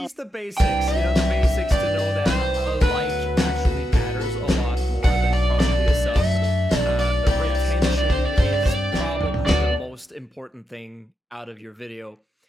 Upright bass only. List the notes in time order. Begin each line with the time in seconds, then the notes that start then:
0.60 C2
1.71 G2
2.26 C2
2.82 D2
3.93 A1
4.47 C2
5.05 B1
6.16 F#2
6.71 B1
7.27 C2
8.38 G2
8.93 C2
9.48 D2